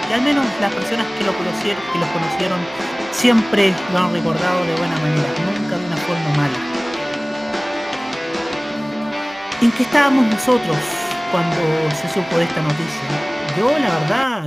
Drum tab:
CC |x-x-x-x-x-x-x-x-|----------------|x-x-x-x-x-x-x-x-|x-x-x-x-x-x-x-x-|
HH |----------------|----------------|----------------|----------------|
SD |----o-------o---|o---o-o-o---o-o-|----o-------o---|----o-------o---|
BD |o--o--ooo-------|o-------o-------|o-o---o-o-------|o-o---o-o-------|

CC |x-x-x-x-x-x-x-x-|x-x-x-x---------|x---------------|----------------|
HH |----------------|----------------|----o---o---o---|o---o---o---o---|
SD |----o-------o---|----o-----------|----o-------o---|----o-------o---|
BD |o-o---o-o-------|o-o---o---------|o-------o-o---o-|o-------o-o---o-|

CC |x---------------|
HH |----o---o---o---|
SD |----o-------o---|
BD |o-------o-o---o-|